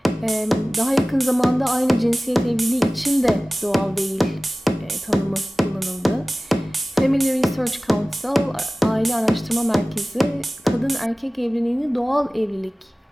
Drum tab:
HH |-o-o-o-o|-o-o-o-o|-o-o-o-o|-o-o-o-o|
BD |o-o-o-o-|o-o-o-o-|o-o-o-o-|o-o-o-o-|

HH |-o-o-o-o|-o-o-o-o|
BD |o-o-o-o-|o-o-o-o-|